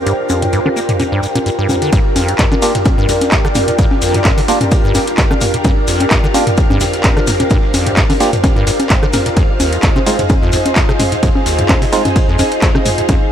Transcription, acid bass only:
0.06 0.13 G2 loud
0.30 0.44 F2 medium
0.42 0.48 G2 medium
0.53 0.60 G2 loud
0.66 0.69 D3 loud
0.76 0.80 A#3 medium
0.89 0.92 A#2 medium
1.00 1.04 A#2 medium
1.12 1.21 G2 loud
1.23 1.27 G2 medium
1.35 1.39 A#2 loud
1.46 1.50 G2 loud
1.59 1.67 G2 loud
1.69 1.76 G2 medium
1.82 1.91 D3 medium
1.93 1.99 G2 loud
2.16 2.30 F2 medium
2.29 2.34 G2 medium
2.39 2.46 G2 loud
2.52 2.55 D3 loud
2.62 2.66 A#3 medium
2.75 2.78 A#2 medium
2.85 2.90 A#2 medium
2.98 3.07 G2 loud
3.09 3.13 G2 loud
3.32 3.39 G2 medium
3.45 3.48 D3 loud
3.55 3.59 A#3 medium
3.68 3.71 A#2 medium
3.79 3.85 G2 loud
4.02 4.16 F2 medium
4.14 4.20 G2 medium
4.25 4.32 G2 loud
4.38 4.41 D3 loud
4.48 4.52 A#3 medium
4.61 4.64 A#2 medium
4.72 4.76 A#2 medium
4.84 4.93 G2 loud
4.95 4.99 G2 loud
5.18 5.25 G2 medium
5.31 5.34 D3 loud
5.41 5.46 A#3 medium
5.54 5.58 A#2 medium
5.65 5.72 G2 loud
5.88 6.02 F2 medium
6.00 6.06 G2 medium
6.11 6.18 G2 loud
6.24 6.27 D3 loud
6.34 6.39 A#3 medium
6.47 6.51 A#2 medium
6.58 6.62 A#2 medium
6.70 6.79 G2 loud
6.81 6.85 G2 loud
7.04 7.11 G2 medium
7.17 7.20 D3 loud
7.27 7.32 A#3 medium
7.40 7.44 A#2 medium
7.51 7.58 G2 loud
7.74 7.88 F2 medium
7.87 7.92 G2 medium
7.97 8.04 G2 loud
8.10 8.13 D3 loud
8.20 8.25 A#3 medium
8.33 8.37 A#2 medium
8.44 8.48 A#2 medium
8.56 8.65 G2 loud
8.67 8.71 G2 loud
8.90 8.97 G2 medium
9.03 9.06 D3 loud
9.13 9.18 A#3 medium
9.26 9.30 A#2 medium
9.37 9.44 F2 loud
9.60 9.74 D#2 medium
9.73 9.78 F2 medium
9.83 9.90 F2 loud
9.96 9.99 C3 loud
10.07 10.11 G#3 medium
10.19 10.23 G#2 medium
10.30 10.34 G#2 medium
10.42 10.51 F2 loud
10.53 10.57 F2 loud
10.76 10.83 F2 medium
10.89 10.92 C3 loud
11.00 11.04 G#3 medium
11.12 11.16 G#2 medium
11.23 11.30 F2 loud
11.46 11.60 D#2 medium
11.59 11.64 F2 medium
11.69 11.76 F2 loud
11.82 11.85 C3 loud
11.93 11.97 G#3 medium
12.05 12.09 G#2 medium
12.16 12.20 G#2 medium
12.28 12.37 F2 loud
12.39 12.43 F2 loud
12.62 12.69 F2 medium
12.75 12.78 C3 loud
12.86 12.90 G#3 medium
12.98 13.02 G#2 medium
13.09 13.16 F2 loud

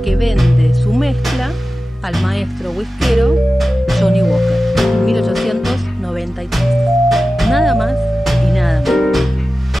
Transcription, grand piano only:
0.00 2.13 G3 soft
0.00 2.13 B3 soft
0.00 2.14 F4 soft
0.00 2.14 G#4 medium
4.78 5.65 G3 medium
4.78 5.65 A#3 soft
4.78 5.65 F4 soft
4.78 5.65 A4 medium
8.87 9.12 G3 medium
8.87 9.12 C4 medium
8.87 9.12 D#4 medium
8.87 9.12 A#4 medium

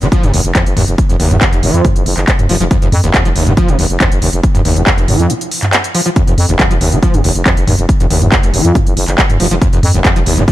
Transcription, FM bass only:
0.02 0.09 F1 medium
0.23 0.30 F1 medium
0.33 0.41 F1 medium
0.45 0.52 F1 medium
0.66 0.74 F#1 medium
0.77 0.85 F1 loud
0.88 0.95 F1 medium
1.10 1.17 F1 medium
1.20 1.28 F1 loud
1.31 1.38 F1 medium
1.53 1.60 F1 medium
1.63 1.71 F1 loud
1.74 1.81 F2 medium
1.96 2.03 F#1 medium
2.06 2.14 F#1 loud
2.17 2.25 F#1 medium
2.39 2.46 F1 medium
2.49 2.57 F1 loud
2.60 2.68 F1 loud
2.82 2.89 F1 medium
2.92 3.00 F2 loud
3.04 3.11 F1 medium
3.25 3.33 F1 medium
3.35 3.44 F1 loud
3.47 3.54 F1 medium
3.68 3.76 F1 medium
3.79 3.87 F1 medium
3.90 3.97 F1 medium
4.12 4.19 F#1 medium
4.22 4.30 F1 loud
4.33 4.41 F1 loud
4.55 4.62 F1 medium
4.65 4.73 F1 loud
4.76 4.84 F1 medium
4.98 5.05 F1 medium
5.08 5.16 F1 loud
5.20 5.27 F2 medium
6.27 6.35 F1 medium
6.38 6.46 F2 loud
6.49 6.56 F1 medium
6.71 6.78 F1 medium
6.81 6.89 F1 loud
6.92 7.00 F1 medium
7.14 7.21 F1 medium
7.24 7.32 F1 loud
7.35 7.43 F1 medium
7.57 7.64 F#1 medium
7.67 7.75 F1 loud
7.79 7.86 F1 loud
8.00 8.07 F1 medium
8.10 8.18 F1 loud
8.22 8.29 F1 medium
8.43 8.51 F1 medium
8.54 8.62 F1 loud
8.65 8.72 F2 medium
8.86 8.94 F#1 medium
8.97 9.05 F#1 loud
9.08 9.15 F#1 medium
9.30 9.37 F1 medium
9.40 9.48 F1 loud
9.51 9.59 F1 medium
9.73 9.80 F1 medium
9.83 9.91 F2 medium
9.94 10.02 F1 medium
10.16 10.23 F1 medium
10.26 10.34 F1 loud
10.38 10.45 F1 medium

